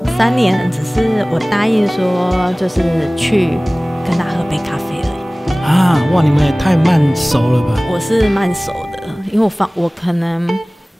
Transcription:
<<
  \new Staff \with { instrumentName = "Clean electric guitar" } { \time 6/8 \key c \lydian \tempo 4. = 44 fis'8 a'8 g'8 a'8 g'8 fis'8 | e'4 r2 | g'8 a'8 g'8 a'8 b'8 a'8 | g'4 r4. a'8 | }
  \new Staff \with { instrumentName = "French horn section" } { \time 6/8 \key c \lydian << { fis'2. | g'2.~ | g'2. | r2. | } \\ { <b, d d' b'>2. | <e, e b fis'>2. | <c, c d' e'>2. | r2. | } >> }
  \new Staff \with { instrumentName = "Steel-string acoustic guitar" } { \time 6/8 \key c \lydian r2. | r2. | e8 c'8 d'8 c'8 d'8 c'8 | r2. | }
  \new Staff \with { instrumentName = "Felt piano" } { \clef bass \time 6/8 \key c \lydian b,8 d8 b8 d'4. | e,8 b,8 e8 g4. | c,8 g,8 c8 e4. | r2. | }
  \new DrumStaff \with { instrumentName = "Drums" } \drummode { \time 6/8 <cymc bd>8 hh8 <hh bd>8 <hh ss>8 hh8 <hh bd>8 | <hh bd>8 hh8 <hh bd>8 <hh ss>8 hh8 <hh bd>8 | <hh bd>8 hh8 <hh bd>8 <hh ss>8 hh8 <hh bd>8 | <cymc bd>4. r4. | }
>>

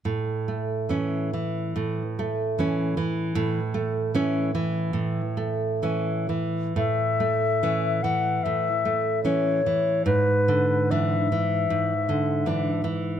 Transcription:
<<
  \new Staff \with { instrumentName = "Flute" } { \time 4/4 \key a \major \tempo 4 = 74 r1 | r1 | e''4. fis''8 e''4 cis''4 | b'4 e''2~ e''8 r8 | }
  \new Staff \with { instrumentName = "Nylon-string guitar" } { \clef bass \time 4/4 \key a \major a,8 a8 <e cis'>8 e8 a,8 a8 <e cis'>8 e8 | a,8 a8 <e cis'>8 e8 a,8 a8 <e cis'>8 e8 | a,8 a8 <e cis'>8 e8 a,8 a8 <e cis'>8 e8 | gis,8 d8 <e d'>8 e8 gis,8 d8 <e d'>8 e8 | }
>>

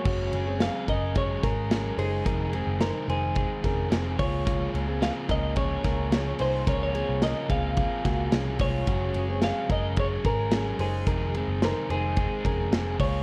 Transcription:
<<
  \new Staff \with { instrumentName = "Clean electric guitar" } { \time 4/4 \key ges \lydian \tempo 4 = 109 des''4 f''8 ees''8 des''8 bes'4 aes'8~ | aes'4 bes'8 aes'2 des''8~ | des''8 r8 f''8 ees''8 des''4. c''8 | des''16 des''8. ees''8 f''2 des''8~ |
des''4 f''8 ees''8 des''8 bes'4 aes'8~ | aes'4 bes'8 aes'2 des''8 | }
  \new Staff \with { instrumentName = "Clean electric guitar" } { \time 4/4 \key ges \lydian <des' ges'>8. <c' aes'>8. <des' bes'>8 <des' aes'>8 <des' bes'>8 <des' aes'>8 <ees' c''>8 | <ees' bes'>8 <c' aes'>8 <ees' c''>8 <ees' c''>4 <des' bes'>8 <c' aes'>8 <aes f'>8 | <aes f'>8. <c' aes'>8. <des' bes'>8 <des' aes'>8 <des' bes'>8 <des' aes'>8 <ees' c''>8 | <des' bes'>8 <c' aes'>8 <des' bes'>8 <c' aes'>4 <bes ges'>8 <des' aes'>8 <aes f'>8 |
<des' ges'>8. <c' aes'>8. <des' bes'>8 <des' aes'>8 <des' bes'>8 <des' aes'>8 <ees' c''>8 | <ees' bes'>8 <c' aes'>8 <ees' c''>8 <ees' c''>4 <des' bes'>8 <c' aes'>8 <aes f'>8 | }
  \new Staff \with { instrumentName = "Overdriven electric guitar" } { \time 4/4 \key ges \lydian <ges aes des' aes'>8 <aes des' aes'>8 <ges aes des' aes'>8 <aes des' aes'>8 <ges aes des' aes'>8 <aes des' aes'>8 <ges aes des' aes'>8 <aes des' aes'>8 | <f, c ees aes c' aes'>8 <ees aes c' aes'>8 <f, c ees aes c' aes'>8 <ees aes c' aes'>8 <ees aes c' aes'>8 <ees aes c' aes'>8 <f, c ees aes c' aes'>8 <bes f' aes'>8 | <des f bes f' aes'>8 <bes f' aes'>8 <des f bes f' aes'>8 <bes f' aes'>8 <f bes f' aes'>8 <bes f' aes'>8 <des f bes f' aes'>8 <bes f' aes'>8 | <des f bes f' aes'>8 <bes f' aes'>8 <des f bes f' aes'>8 <bes f' aes'>8 <f bes f' aes'>8 <bes f' aes'>8 <des f bes f' aes'>8 <bes f' aes'>8 |
<ges aes des' aes'>8 <aes des' aes'>8 <ges aes des' aes'>8 <aes des' aes'>8 <ges aes des' aes'>8 <aes des' aes'>8 <ges aes des' aes'>8 <aes des' aes'>8 | <f, c ees aes c' aes'>8 <ees aes c' aes'>8 <f, c ees aes c' aes'>8 <ees aes c' aes'>8 <ees aes c' aes'>8 <ees aes c' aes'>8 <f, c ees aes c' aes'>8 <bes f' aes'>8 | }
  \new Staff \with { instrumentName = "Picked electric bass" } { \clef bass \time 4/4 \key ges \lydian ges,,8 ges,,8. r16 ges,,4 aes,,4 ges,,8 | f,,8. ges,,8 r16 f,,8. r16 f,,8 f,,8 des,8~ | des,8 des,8. r16 des,4 des,4 c,8 | des,8. c,8 r16 des,8. r16 des,8 c,8 c,8 |
ges,,8 ges,,8. r16 ges,,4 aes,,4 ges,,8 | f,,8. ges,,8 r16 f,,8. r16 f,,8 f,,8 des,8 | }
  \new DrumStaff \with { instrumentName = "Drums" } \drummode { \time 4/4 <cymc bd>8 cymr8 <cymr sn>8 <bd cymr>8 <bd cymr>8 <bd cymr sn>8 <cymr sn>8 <hho cymr>8 | <hhp bd cymr>8 cymr8 <cymr sn>8 cymr8 <bd cymr>8 <bd cymr sn>8 <cymr sn>8 <hho bd cymr>8 | <hhp bd cymr>8 cymr8 <cymr sn>8 <bd cymr>8 <bd cymr>8 <bd cymr sn>8 <cymr sn>8 <hho cymr>8 | <hhp bd cymr>8 cymr8 <cymr sn>8 <bd cymr>8 <bd cymr>8 <bd cymr sn>8 <cymr sn>8 <hho bd cymr>8 |
<hhp bd cymr>8 cymr8 <cymr sn>8 <bd cymr>8 <bd cymr>8 <bd cymr>8 <cymr sn>8 <hho cymr>8 | <hhp bd cymr>8 cymr8 <cymr sn>8 cymr8 <bd cymr>8 <bd cymr>8 <cymr sn>8 <hho bd cymr>8 | }
>>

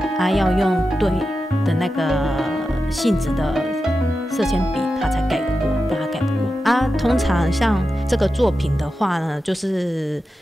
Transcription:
<<
  \new Staff \with { instrumentName = "Felt piano" } { \time 4/4 \key cis \minor \tempo 4 = 102 gis''8 e''16 fis''16 fis''8 gis''4 r4 cis''8~ | cis''2 dis''8 e''4 gis''8~ | gis''8 fis''8 e''8 dis''8 bis'4. r8 | e''1 | }
  \new Staff \with { instrumentName = "Upright piano" } { \time 4/4 \key cis \minor dis'8 dis'8 fis'8 dis'16 e'16 dis'8 cis'16 b8 cis'8 dis'16 | dis'8 dis'8 e'8 cis'16 e'16 dis'8 cis'16 b8 cis'8 e'16 | bis8 bis8 dis'8 bis16 e'16 dis'8 cis'16 bis8 cis'8 dis'16 | <cis' e' gis' cis''>1 | }
  \new Staff \with { instrumentName = "Detuned saw bass" } { \clef bass \time 4/4 \key cis \minor r8 gis,,8 r16 gis,,16 gis,,8 r8 gis,8 r8 gis,,8 | r8 e,,8 r16 e,,16 e,,8 r8 e,8 r8 e,,8 | r8 gis,,8 r16 gis,,16 gis,,8 r8 gis,8 r8 gis,,8 | cis,2. r4 | }
>>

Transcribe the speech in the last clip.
啊，要用对的那个性质的色铅笔，它才盖得过，不然它盖不过啊。通常像这个作品的话呢，就是